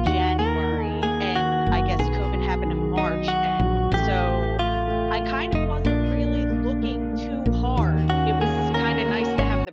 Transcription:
0.05 1.63 D#2 medium
0.05 1.34 D#3 soft
0.05 0.39 F#4 medium
0.39 1.01 A#3 soft
0.39 0.84 A#4 medium
0.71 1.95 D#4 soft
0.84 0.99 G#4 medium
1.03 1.66 A#3 soft
1.03 1.35 G#4 medium
1.36 1.97 D#3 soft
1.36 1.95 F#4 medium
1.66 1.97 F#1 medium
1.66 1.98 A#3 soft
1.99 3.56 B1 medium
1.99 3.88 B3 medium
1.99 2.99 G#4 medium
2.32 2.95 F#3 soft
2.65 3.89 D#3 soft
2.96 3.60 F#3 soft
2.96 3.26 D#4 medium
3.28 3.94 F#4 medium
3.59 3.90 A#1 medium
3.59 3.92 F#3 soft
3.92 5.48 A1 medium
3.92 4.24 A3 medium
3.92 4.59 G4 medium
4.25 4.55 A3 soft
4.57 4.86 A3 soft
4.57 5.57 F4 medium
4.88 5.19 A3 soft
5.20 5.51 A3 soft
5.52 5.83 F1 medium
5.52 5.84 A3 soft
5.52 5.63 D#4 medium
5.85 7.41 A#1 medium
5.85 6.15 A#3 medium
5.85 7.42 D4 medium
6.17 6.49 A#3 soft
6.50 6.81 A#3 soft
6.82 7.11 A#3 soft
7.13 7.45 A#3 soft
7.46 7.76 A#1 medium
7.46 7.77 A#3 soft
7.77 9.34 D#2 medium
7.77 9.65 D#3 medium
7.77 9.65 A#3 medium
7.77 9.65 C#4 medium
7.77 9.65 F#4 medium
8.10 8.73 C#4 soft
8.10 8.40 F#4 medium
8.41 9.04 A#3 soft
8.41 8.74 G#4 medium
8.74 9.36 C#4 soft
8.74 9.34 A#4 medium
9.06 9.65 A#3 soft
9.37 9.65 G#1 medium
9.37 9.65 C#4 soft
9.37 9.65 C#5 medium

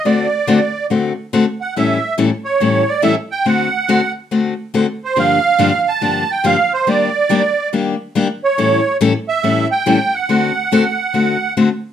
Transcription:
0.05 0.26 D3 medium
0.05 0.26 A3 medium
0.05 0.26 C4 medium
0.05 0.26 F#4 medium
0.05 0.27 A4 medium
0.05 0.86 D5 medium
0.47 0.59 D3 medium
0.47 0.59 A3 medium
0.47 0.59 C4 medium
0.47 0.59 F#4 medium
0.47 0.59 A4 medium
0.90 1.11 D3 medium
0.90 1.12 A3 medium
0.90 1.12 C4 medium
0.90 1.12 F#4 medium
0.90 1.12 A4 medium
1.33 1.44 D3 medium
1.33 1.44 A3 medium
1.33 1.44 C4 medium
1.33 1.44 F#4 medium
1.33 1.45 A4 medium
1.61 1.74 F#5 medium
1.76 1.97 A2 medium
1.76 1.97 E3 medium
1.76 1.97 G3 medium
1.76 1.97 C#4 medium
1.76 1.98 E4 medium
1.76 1.98 A4 medium
1.76 2.16 E5 medium
2.18 2.29 A2 medium
2.18 2.29 E3 medium
2.18 2.29 G3 medium
2.18 2.29 C#4 medium
2.18 2.29 E4 medium
2.18 2.30 A4 medium
2.45 2.90 C#5 medium
2.60 2.82 A2 medium
2.60 2.82 E3 medium
2.60 2.82 G3 medium
2.60 2.82 C#4 medium
2.60 2.82 E4 medium
2.60 2.82 A4 medium
2.89 3.02 D5 medium
3.02 3.14 A2 medium
3.02 3.14 E3 medium
3.02 3.14 G3 medium
3.02 3.14 C#4 medium
3.02 3.14 E4 medium
3.02 3.14 A4 medium
3.02 3.15 E5 medium
3.32 3.47 G5 medium
3.46 3.67 D3 medium
3.46 3.67 A3 medium
3.46 3.67 C4 medium
3.46 3.67 F#4 medium
3.46 3.68 A4 medium
3.46 4.12 F#5 medium
3.88 4.00 D3 medium
3.88 4.00 A3 medium
3.88 4.00 C4 medium
3.88 4.00 F#4 loud
3.88 4.00 A4 medium
4.31 4.53 D3 medium
4.31 4.53 A3 medium
4.31 4.53 C4 medium
4.31 4.53 F#4 medium
4.31 4.53 A4 medium
4.74 4.85 D3 medium
4.74 4.85 A3 medium
4.74 4.85 C4 medium
4.74 4.85 F#4 medium
4.74 4.86 A4 medium
5.05 5.18 C5 medium
5.16 5.38 G2 medium
5.16 5.38 D3 medium
5.16 5.38 F3 medium
5.16 5.38 A#3 medium
5.16 5.38 D4 medium
5.16 5.38 G4 medium
5.16 5.89 F5 loud
5.58 5.70 G2 medium
5.58 5.70 D3 medium
5.58 5.70 F3 medium
5.58 5.70 A#3 medium
5.58 5.71 D4 loud
5.58 5.71 G4 medium
5.89 6.31 A5 medium
6.01 6.23 G2 medium
6.01 6.23 D3 medium
6.01 6.23 F3 medium
6.01 6.23 A#3 medium
6.01 6.23 D4 medium
6.01 6.23 G4 medium
6.31 6.46 G5 medium
6.44 6.55 G2 medium
6.44 6.55 D3 medium
6.44 6.56 F3 medium
6.44 6.56 A#3 medium
6.44 6.56 D4 medium
6.44 6.56 G4 medium
6.44 6.73 F5 medium
6.74 6.88 C5 medium
6.87 7.08 D#3 medium
6.87 7.08 G3 medium
6.87 7.09 A#3 medium
6.87 7.09 D4 medium
6.87 7.09 G4 medium
6.87 7.69 D5 medium
7.29 7.41 D#3 medium
7.29 7.41 G3 medium
7.29 7.41 A#3 medium
7.29 7.41 D4 medium
7.29 7.41 G4 loud
7.73 7.94 D#3 medium
7.73 7.94 G3 medium
7.73 7.94 A#3 medium
7.73 7.94 D4 medium
7.73 7.95 G4 medium
8.15 8.26 D#3 medium
8.15 8.27 G3 medium
8.15 8.27 A#3 medium
8.15 8.27 D4 medium
8.15 8.27 G4 medium
8.44 8.97 C#5 medium
8.58 8.79 A2 medium
8.58 8.79 E3 medium
8.58 8.79 G3 medium
8.58 8.80 C#4 medium
8.58 8.80 E4 medium
8.58 8.80 A4 medium
9.01 9.12 A2 medium
9.01 9.12 E3 loud
9.01 9.12 G3 medium
9.01 9.12 C#4 loud
9.01 9.12 E4 loud
9.01 9.12 A4 loud
9.28 9.68 E5 medium
9.43 9.65 A2 medium
9.43 9.65 E3 medium
9.43 9.65 G3 medium
9.43 9.65 C#4 medium
9.43 9.65 E4 medium
9.43 9.65 A4 medium
9.71 10.15 G5 loud
9.86 9.97 A2 medium
9.86 9.97 E3 medium
9.86 9.98 G3 medium
9.86 9.98 C#4 medium
9.86 9.98 E4 medium
9.86 9.98 A4 medium
10.15 11.53 F#5 medium
10.29 10.50 D3 medium
10.29 10.50 A3 medium
10.29 10.50 C4 medium
10.29 10.51 F#4 medium
10.29 10.51 A4 medium
10.72 10.83 D3 medium
10.72 10.83 A3 medium
10.72 10.83 C4 medium
10.72 10.83 F#4 loud
10.72 10.83 A4 loud
11.14 11.35 D3 medium
11.14 11.35 A3 medium
11.14 11.36 C4 medium
11.14 11.36 F#4 medium
11.14 11.36 A4 medium
11.57 11.68 D3 medium
11.57 11.68 A3 medium
11.57 11.68 C4 medium
11.57 11.68 F#4 medium
11.57 11.68 A4 medium

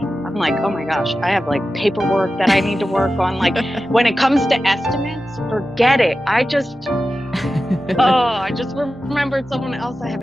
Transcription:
0.00 2.98 F1 medium
0.00 2.98 F2 medium
0.00 0.02 F3 medium
0.00 0.46 F3 medium
0.00 0.03 A#3 medium
0.00 0.46 A#3 medium
0.00 0.03 D4 medium
0.00 0.47 D4 medium
0.00 0.45 A#4 medium
0.00 0.48 F5 loud
0.47 0.95 F3 medium
0.47 0.94 G4 medium
0.47 0.97 E5 loud
0.51 0.95 A#3 medium
0.51 0.96 D4 medium
0.95 1.99 F4 medium
0.95 2.02 D5 medium
0.99 1.50 A#2 medium
1.51 2.00 F3 medium
1.51 2.00 A#3 medium
1.51 2.00 D4 medium
2.00 2.49 F3 medium
2.00 2.94 A#4 medium
2.00 2.97 G5 loud
2.04 2.49 A#3 medium
2.04 2.49 D4 medium
2.53 2.95 F3 medium
2.53 2.95 A#3 medium
2.53 2.95 D4 medium
2.95 3.43 F1 medium
2.95 3.43 F2 medium
2.95 4.34 A4 medium
2.95 4.37 F5 medium
3.44 3.86 F3 medium
3.44 3.87 A3 medium
3.44 3.87 C4 medium
3.90 4.35 F3 medium
3.90 4.35 A3 medium
3.90 4.35 C4 medium
4.36 4.84 F3 medium
4.36 4.85 A3 medium
4.36 4.84 A#4 medium
4.36 4.87 G5 loud
4.40 4.85 C4 medium
4.85 5.36 A#1 medium
4.85 5.80 C5 medium
4.85 5.84 A5 loud
5.37 5.82 D3 medium
5.37 5.82 A#3 medium
5.37 5.82 D4 medium
5.82 6.32 D3 medium
5.82 6.83 A#4 medium
5.82 6.86 G5 loud
5.86 6.32 A#3 soft
5.86 6.32 D4 medium
6.36 6.84 D3 medium
6.36 6.85 A#3 medium
6.36 6.85 D4 medium
6.86 7.42 C2 medium
6.86 7.92 F4 medium
6.86 7.96 D5 medium
7.43 7.93 F3 medium
7.43 7.94 A3 medium
7.43 7.94 C4 medium
7.95 8.47 F3 medium
7.95 8.47 A3 medium
7.95 10.00 F4 medium
7.95 10.04 C5 medium
7.99 8.47 C4 medium
8.50 8.98 F3 medium
8.50 8.98 A3 medium
8.50 8.99 C4 medium
9.02 9.52 C2 medium
9.53 10.00 E3 soft
9.53 10.01 G3 medium
9.53 10.01 C4 medium
10.03 10.21 E3 soft
10.03 10.21 G3 medium
10.03 10.21 C4 medium

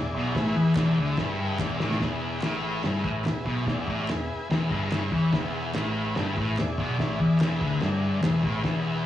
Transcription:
0.00 0.13 E1 medium
0.00 0.11 E2 medium
0.00 0.34 E4 medium
0.00 0.34 G#4 medium
0.00 0.34 D5 medium
0.14 0.34 B1 medium
0.14 0.36 B2 medium
0.35 0.55 A1 loud
0.35 0.57 A2 loud
0.35 0.74 E4 loud
0.35 0.74 G#4 loud
0.35 0.74 B4 loud
0.35 kick loud
0.35 snare loud
0.35 crash medium
0.56 0.75 E2 loud
0.56 0.77 E3 loud
0.75 0.96 E1 medium
0.75 0.97 E2 loud
0.75 1.16 E4 medium
0.75 1.16 G#4 medium
0.75 1.17 D5 medium
0.75 kick loud
0.75 snare loud
0.75 clap loud
0.75 crash medium
0.97 1.17 D2 medium
0.97 1.18 D3 loud
1.17 1.57 G1 medium
1.17 1.59 G2 loud
1.17 1.38 E4 medium
1.17 1.38 G#4 medium
1.17 1.38 B4 loud
1.17 kick loud
1.17 snare loud
1.17 crash medium
1.39 1.59 E4 medium
1.39 1.59 G#4 medium
1.39 1.59 B4 medium
1.59 1.79 E1 medium
1.59 1.80 E2 loud
1.59 1.99 E4 medium
1.59 1.99 G#4 medium
1.59 1.99 D5 medium
1.59 kick loud
1.59 snare medium
1.59 clap loud
1.80 2.00 A1 medium
1.80 2.01 A2 loud
1.80 snare medium
1.91 snare medium
2.00 2.40 E1 medium
2.00 2.42 E2 loud
2.00 2.41 E4 medium
2.00 2.41 G#4 medium
2.00 2.41 B4 medium
2.00 kick loud
2.00 snare loud
2.00 crash medium
2.42 2.81 A1 loud
2.42 2.83 A2 loud
2.42 2.82 E4 medium
2.42 2.83 G#4 medium
2.42 2.83 B4 medium
2.42 snare loud
2.42 clap medium
2.42 crash medium
2.83 3.04 G1 medium
2.83 3.04 G2 loud
2.83 3.24 E4 medium
2.83 3.24 G#4 medium
2.83 3.24 B4 loud
2.83 snare loud
2.83 crash medium
3.03 3.24 A1 medium
3.03 3.24 A2 loud
3.03 kick loud
3.24 3.45 E1 medium
3.24 3.42 E2 medium
3.24 3.65 E4 medium
3.24 3.65 G#4 medium
3.24 3.65 B4 medium
3.24 snare loud
3.24 clap medium
3.24 crash medium
3.46 3.66 B1 medium
3.46 3.66 B2 loud
3.46 kick loud
3.66 3.86 E1 medium
3.66 3.87 E2 loud
3.66 4.07 E4 medium
3.66 4.07 G#4 medium
3.66 4.07 D5 medium
3.66 kick loud
3.66 snare loud
3.66 crash medium
3.87 4.07 A1 loud
3.87 4.09 A2 loud
3.87 kick medium
4.08 4.28 E1 medium
4.08 4.26 E2 medium
4.08 4.48 E4 medium
4.08 4.49 G#4 medium
4.08 4.49 B4 loud
4.08 snare loud
4.08 clap medium
4.08 crash medium
4.50 4.70 E1 medium
4.50 4.71 E2 loud
4.50 4.89 E4 medium
4.50 4.90 G#4 medium
4.50 4.90 B4 medium
4.50 snare loud
4.50 crash medium
4.71 5.10 G1 loud
4.71 5.12 G2 loud
4.71 kick loud
4.91 5.31 E4 medium
4.91 5.31 G#4 medium
4.91 snare loud
4.91 clap medium
4.91 crash medium
4.96 5.32 C#5 medium
5.12 5.31 E2 medium
5.12 5.32 E3 loud
5.12 kick loud
5.32 5.72 E1 loud
5.32 5.74 E2 loud
5.32 5.72 E4 medium
5.32 5.72 G#4 medium
5.32 5.72 B4 loud
5.32 kick loud
5.32 snare loud
5.32 crash medium
5.73 6.13 A1 loud
5.73 6.16 A2 loud
5.73 6.14 E4 medium
5.73 6.14 G#4 medium
5.73 6.14 B4 medium
5.73 snare loud
5.73 clap medium
5.73 crash medium
6.15 6.35 G1 loud
6.15 6.36 G2 loud
6.15 6.56 E4 medium
6.15 6.55 G#4 medium
6.15 6.56 B4 medium
6.15 snare loud
6.15 crash medium
6.36 6.56 A1 loud
6.36 6.57 A2 loud
6.36 kick loud
6.57 6.76 E1 medium
6.57 6.74 E2 medium
6.57 6.98 E4 medium
6.57 snare loud
6.57 clap medium
6.57 crash medium
6.61 6.98 G#4 medium
6.61 6.98 D5 loud
6.78 6.97 B1 medium
6.78 6.99 B2 loud
6.78 kick loud
6.99 7.18 A1 loud
6.99 7.19 A2 loud
6.99 7.38 E4 medium
6.99 7.39 G#4 medium
6.99 7.39 D5 medium
6.99 kick loud
6.99 snare loud
6.99 crash medium
7.20 7.39 E2 medium
7.20 7.40 E3 loud
7.20 kick medium
7.40 7.60 E1 loud
7.40 7.61 E2 loud
7.40 7.80 E4 medium
7.40 7.80 G#4 medium
7.40 7.80 B4 loud
7.40 snare loud
7.40 clap medium
7.40 crash medium
7.61 7.80 D2 medium
7.61 7.81 D3 loud
7.61 kick loud
7.80 8.21 G1 medium
7.80 8.21 G2 loud
7.80 8.21 E4 medium
7.80 8.21 G#4 medium
7.80 8.22 D5 medium
7.80 snare loud
7.80 crash medium
8.22 8.43 E1 medium
8.22 8.42 E2 loud
8.22 8.63 E4 medium
8.22 snare loud
8.22 clap loud
8.22 crash medium
8.26 8.63 G#4 medium
8.26 8.63 B4 medium
8.43 8.63 A1 medium
8.43 8.63 A2 medium
8.43 kick loud
8.63 9.03 E1 loud
8.63 9.05 E2 loud
8.63 9.04 E4 medium
8.63 9.04 G#4 medium
8.63 kick loud
8.63 snare loud
8.63 crash medium
8.67 9.05 B4 medium

